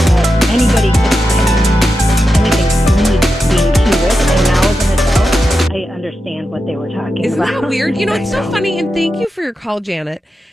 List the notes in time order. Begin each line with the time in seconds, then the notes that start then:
0.04 A1 G3 C4 E4 G4 B4, kick, closed hi-hat
0.10 B4
0.16 snare
0.24 E5, snare, closed hi-hat, shaker
0.42 snare, closed hi-hat
0.51 snare, shaker
0.58 A1, cross-stick, closed hi-hat, open hi-hat, shaker
0.68 snare
0.77 G5, closed hi-hat
0.93 C4 E4 G4 A4, kick, closed hi-hat, shaker
1.04 snare
1.11 snare, closed hi-hat
1.21 snare, shaker
1.30 snare, closed hi-hat, open hi-hat, shaker
1.39 cross-stick, snare
1.44 A1 C4 E4 G4 A5, closed hi-hat
1.50 B4
1.56 snare
1.64 snare, closed hi-hat, shaker
1.82 snare, closed hi-hat
1.91 closed hi-hat, shaker
1.99 A1 G5, closed hi-hat, open hi-hat, shaker
2.09 snare
2.17 A1, closed hi-hat
2.27 snare
2.33 C4 E4 G4 B4, kick, closed hi-hat, shaker
2.44 snare
2.51 C4 E4 G4 B4 E5, snare, closed hi-hat
2.61 E1, cross-stick, snare, shaker
2.70 E1, closed hi-hat, open hi-hat, shaker
2.85 E1 D4 F#4 G4 D5, kick, closed hi-hat
2.91 B4
2.97 snare
3.05 snare, closed hi-hat, shaker
3.22 E5, snare, closed hi-hat
3.31 snare, shaker
3.40 E1, cross-stick, closed hi-hat, open hi-hat, shaker
3.50 snare
3.57 D5, closed hi-hat
3.74 D4 F#4 G4 A4, kick, closed hi-hat, shaker
3.84 snare
3.92 E5, snare, closed hi-hat
4.02 snare, shaker
4.10 snare, closed hi-hat, open hi-hat, shaker
4.20 cross-stick, snare, closed hi-hat
4.25 E1 D4 F#4 G4 C#5, snare, closed hi-hat
4.31 B4
4.37 snare, closed hi-hat, shaker
4.45 snare, closed hi-hat, shaker
4.54 snare, closed hi-hat
4.62 B4, snare, closed hi-hat
4.72 closed hi-hat, shaker
4.80 E1, cross-stick, snare, closed hi-hat, open hi-hat, shaker
4.98 E1 D5, snare, closed hi-hat
5.07 snare, closed hi-hat, shaker
5.11 D4 F#4, snare, closed hi-hat
5.15 G4 B4 E5, kick, snare, closed hi-hat, shaker
5.24 snare, closed hi-hat
5.32 A1 D4 F#4 G4 B4, snare, closed hi-hat
5.42 kick, snare, closed hi-hat, shaker
5.50 E2, snare, closed hi-hat, open hi-hat, shaker
5.60 snare
5.65 A2 G3 C4 E4 A4 B4
6.55 A2 C4 E4 G4 A4
7.06 A2 C4 E4
7.10 G4 B4
7.95 A2 C4 E4 G4 B4
8.12 A2 C4 E4 G4 B4
8.46 E3 D4 E4 F#4 D5 F#5
8.50 G4 B4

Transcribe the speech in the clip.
that anybody could find anything sweet being too rich, and now as an adult. I understand what they were talking Isn't about. that weird? You know, it's so funny. And thank you for your call, Janet.